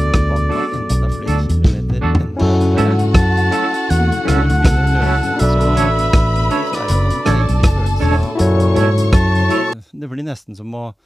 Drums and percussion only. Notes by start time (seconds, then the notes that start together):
0.14 kick, cross-stick, closed hi-hat
0.36 closed hi-hat
0.51 open hi-hat
0.73 closed hi-hat
0.89 closed hi-hat
1.12 closed hi-hat
1.27 closed hi-hat
1.49 closed hi-hat
1.64 kick, snare
1.90 mid tom
2.15 floor tom
2.39 crash
2.61 closed hi-hat
2.78 closed hi-hat
2.99 closed hi-hat
3.14 kick, cross-stick, closed hi-hat
3.37 closed hi-hat
3.52 closed hi-hat
3.74 closed hi-hat
3.90 closed hi-hat
4.12 closed hi-hat
4.28 cross-stick, closed hi-hat
4.50 closed hi-hat
4.65 kick, cross-stick, closed hi-hat
4.87 closed hi-hat
5.02 open hi-hat
5.23 closed hi-hat
5.39 closed hi-hat
5.61 closed hi-hat
5.77 closed hi-hat
5.98 closed hi-hat
6.13 kick, cross-stick, closed hi-hat
6.36 closed hi-hat
6.51 closed hi-hat
6.73 cross-stick, closed hi-hat
6.88 closed hi-hat
7.10 closed hi-hat
7.26 cross-stick, closed hi-hat
7.49 closed hi-hat
7.63 kick, cross-stick, closed hi-hat
7.86 closed hi-hat
8.01 open hi-hat
8.23 closed hi-hat
8.39 closed hi-hat
8.60 closed hi-hat
8.76 closed hi-hat
8.98 closed hi-hat
9.13 kick, cross-stick, closed hi-hat
9.35 closed hi-hat
9.50 closed hi-hat